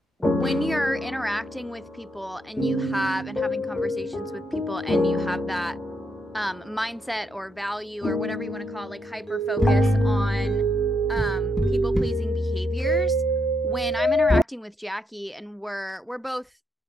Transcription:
0.22 D#2 D#3 F3 G#3 C#4
2.57 C#3 D#3 C4
3.36 C5
3.75 A#4
4.13 G#4
4.53 D#4
4.88 D#2 D#3 F3 G#3
4.93 C#4
8.01 G#3 A#3 D#4
9.27 G#4
9.57 D#3 G#3
9.62 G#1 A#3 C4
9.67 A#4 G5
10.45 G#4
11.17 A#1
11.57 G1
11.63 G4
11.96 D#2
12.04 A#4
12.80 C5
13.98 D#5
14.30 D2 F3 G#3 C4
14.35 D4 F4 E5

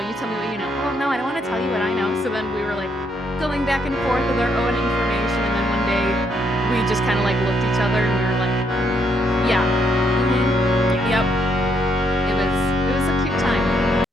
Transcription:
Already playing: D#4 G#4 B4
0.14 F3
0.55 C#2 C#3 C#4 F4 G#4
0.98 C#4
1.40 F#2 F#3 C#4 F#4
2.23 C#2 C#3
3.07 F#1 F#2 A#4
3.49 B4
3.89 A#1 A#2 A#3 C#4 F4 C#5
4.71 D#5
5.48 C#5
6.28 B1 B2 F#3 D#4 B4
7.06 B4
7.86 A#4
8.28 B4
8.66 A#1 A#2 F#3 C#4 F#4 C#5
9.43 D#5
10.21 C#5
10.28 B4
10.33 C#5
10.95 F#1 F#2 F#3 C#4 F#4 A#4
11.73 A#4
13.27 E1 E2 F#3 A#3 F#4 C#5

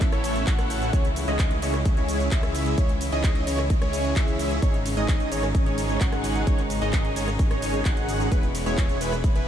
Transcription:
Already playing: A1 C#3 E3 B3 E4
0.01 kick, clap, closed hi-hat, shaker
0.12 A1 A3 C#4 E4 A4 C#5, cross-stick, closed hi-hat, shaker
0.24 open hi-hat, ride, shaker
0.36 closed hi-hat, shaker
0.47 A1 A3 C#4 E4 A4 F#5, kick, clap, closed hi-hat, shaker
0.59 cross-stick, closed hi-hat, shaker
0.70 open hi-hat, ride, shaker
0.82 closed hi-hat, shaker
0.93 C#2 C#3 E3 G#3 C#4 E4 G#4 C#5, kick, closed hi-hat, shaker
1.05 closed hi-hat, shaker
1.16 open hi-hat, ride, shaker
1.28 C#2 G#3 C#4 E4 G#4 D#5, closed hi-hat, shaker
1.39 kick, clap, closed hi-hat, shaker
1.51 closed hi-hat, shaker
1.62 C#2 G#3 C#4 E4 G#4 C#5, open hi-hat, ride, shaker
1.74 cross-stick, closed hi-hat, shaker
1.85 kick, closed hi-hat, shaker
1.97 C#2 G#3 C#4 E4 G#4 C#5, closed hi-hat, shaker
2.08 open hi-hat, ride, shaker
2.20 closed hi-hat, shaker
2.31 C#2 G#3 C#4 E4 G#4 E5, kick, clap, closed hi-hat, shaker
2.43 cross-stick, closed hi-hat, shaker
2.55 open hi-hat, ride, shaker
2.66 closed hi-hat, shaker
2.78 C#2 C#4 C#5, kick, closed hi-hat, shaker
2.89 closed hi-hat, shaker
3.01 open hi-hat, ride, shaker
3.12 C#2 G#3 C#4 E4 G#4 D#5, closed hi-hat, shaker
3.24 kick, clap, closed hi-hat, shaker
3.35 closed hi-hat, shaker
3.47 C#2 G#3 C#4 E4 G#4 C#5, open hi-hat, ride, shaker
3.59 cross-stick, shaker
3.70 kick, closed hi-hat, shaker
3.82 C#2 G#3 C#4 E4 G#4 C#5, cross-stick, closed hi-hat, shaker
3.93 open hi-hat, ride, shaker
4.05 closed hi-hat, shaker
4.16 C#2 G#3 C#4 E4 G#4 E5, kick, clap, closed hi-hat, shaker
4.28 closed hi-hat, shaker
4.39 open hi-hat, ride, shaker
4.51 closed hi-hat, shaker
4.62 G#1 D#3 G#3 C#4 D#4 G#4 C#5, kick, closed hi-hat, shaker
4.74 closed hi-hat, shaker
4.86 open hi-hat, ride, shaker
4.97 G#1 G#3 C#4 D#4 G#4 D#5, closed hi-hat, shaker
5.08 kick, clap, closed hi-hat, shaker
5.20 closed hi-hat, shaker
5.32 G#1 G#3 C#4 D#4 G#4 C#5, open hi-hat, ride, shaker
5.43 cross-stick, shaker
5.55 kick, closed hi-hat, shaker
5.66 G#1 G#3 C#4 D#4 G#4 C#5, closed hi-hat, shaker
5.78 open hi-hat, ride, shaker
5.89 closed hi-hat, shaker
6.01 G#1 G#3 C#4 D#4 G#4 F#5, kick, clap, closed hi-hat, shaker
6.12 cross-stick, closed hi-hat, shaker
6.24 open hi-hat, ride, shaker
6.36 closed hi-hat, shaker
6.47 G#1 G#3 C#4 G#4 C#5, kick, closed hi-hat, shaker
6.59 closed hi-hat, shaker
6.70 open hi-hat, ride, shaker
6.82 G#1 G#3 C#4 D#4 G#4 D#5, closed hi-hat, shaker
6.93 kick, clap, closed hi-hat, shaker
7.05 closed hi-hat, shaker
7.16 G#1 G#3 C#4 D#4 G#4 C#5, open hi-hat, ride, shaker
7.28 cross-stick, closed hi-hat, shaker
7.39 kick, closed hi-hat, shaker
7.51 G#1 G#3 C#4 D#4 G#4 C#5, cross-stick, closed hi-hat, shaker
7.62 open hi-hat, ride, shaker
7.74 closed hi-hat, shaker
7.85 G#1 G#3 C#4 D#4 G#4 F#5, kick, clap, closed hi-hat, shaker
7.97 closed hi-hat, shaker
8.09 open hi-hat, ride, shaker
8.20 closed hi-hat, shaker
8.31 E1 B2 E3 G#3 B3 E4 G#4 B4, kick, closed hi-hat, shaker
8.43 closed hi-hat, shaker
8.55 open hi-hat, ride, shaker
8.66 E1 G#3 B3 E4 G#4 C#5, closed hi-hat, shaker
8.78 kick, clap, closed hi-hat, shaker
8.89 closed hi-hat, shaker
9.01 E1 G#3 B3 E4 G#4 B4, open hi-hat, ride, shaker
9.12 cross-stick, closed hi-hat, shaker
9.24 kick, closed hi-hat, shaker
9.35 E1 G#3 B3 E4 G#4 B4, closed hi-hat, shaker

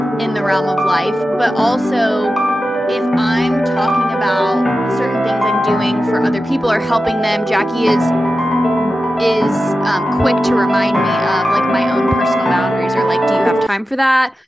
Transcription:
0.00 D2
0.12 A3
0.25 F#4
0.40 D5
0.52 A4
0.65 F#5
0.78 D6
0.91 F#5
1.05 A4
1.19 D5
1.33 F#4
1.46 A3
1.58 G2
1.72 B3
1.84 G4
1.97 D5
2.10 B4
2.24 G5
2.36 D6
2.49 G5
2.62 B4
2.74 D5
2.87 G4
3.00 B3
3.13 E2
3.25 B3
3.37 G4
3.51 D5
3.63 B4
3.77 G5
3.88 D6
4.01 G5
4.14 B4
4.27 D5
4.40 G4
4.53 B3
4.65 C2
4.77 E4
4.89 G4
5.02 C5
5.15 E5
5.28 G5
5.41 C6
5.54 G5
5.67 B1
5.80 B3
5.94 D#4
6.07 A4
6.22 E2
6.35 B3
6.49 E4
6.62 G4
6.77 B4
6.90 E5
7.05 G5
7.19 E5
7.32 B4
7.46 G4
7.60 E4
7.74 B3
7.86 E1 E2 B5
8.01 E5
8.13 G4
8.25 B5
8.38 C6
8.51 B3 B5
8.64 A3 E5
8.77 B5
8.90 B3 G4
9.04 B5
9.17 E5
9.29 B5
9.41 G1 G2 B5
9.54 E5
9.68 G4
9.81 B5
9.93 C6
10.06 B3 B5
10.20 A3 E5
10.31 B5
10.44 B3 G4
10.57 B5
10.69 E5
10.83 B5
10.94 A1 A2 C6
11.08 E5
11.20 G4
11.32 C6
11.45 D6
11.56 C4 C6
11.69 B3 E5
11.82 C6
11.95 C4 G4
12.08 C6
12.21 E5
12.32 C6
12.45 C2 A5
12.58 E5
12.71 A4
12.83 A5
12.97 A3 B5
13.08 A5
13.22 D4 E5
13.35 A5
13.46 A3 A4
13.59 A5

